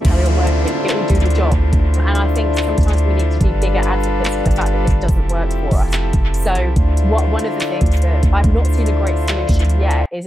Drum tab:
CC |x-------------------------------|--------------------------------|--------------------------------|--------------------------------|
HH |x---x---x---x---x---xxxxx---x---|x---x---x---x---x---xxxxx---x---|x---x---x---x---x---xxxxx---x---|x---x---x---o---x---x---x---x---|
CP |----------------x---------------|----------------x---------------|----------------x---------------|----------------x---------------|
BD |o-------------------o-------o---|o-------------------o-----------|o-------------------o-------o---|o-----------o-------o-----------|

CC |--------------------------------|--------------------------------|
HH |x---x---x---x---x---xxxxx---x---|x---x---x---x---x---xxxxx---x---|
CP |----------------x---------------|----------------x---------------|
BD |o-------------------o-------o---|o-------------------o-----------|